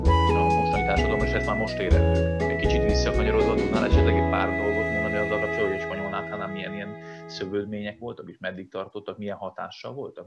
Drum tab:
CC |------------------------|------------------------|x-----------------------|------------------------|
HH |x--x--x--x--x--x--x--x--|x--x--x--x--x--x--------|------------------------|------------------------|
SD |---r--------r-----------|r-----r-----------o-o-o-|------------------------|------------------------|
BD |o-----------o-----------|o--------o--o-----------|o-----------------------|------------------------|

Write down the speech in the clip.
a mostani társadalomra, és ezt már most érezzük. Egy kicsit visszakanyarodva tudnál esetleg egy pár dolgot mondani azzal kapcsolatban, hogy a spanyol náthánál milyen ilyen szövődmények voltak, és meddig tartottak, milyen hatással voltak?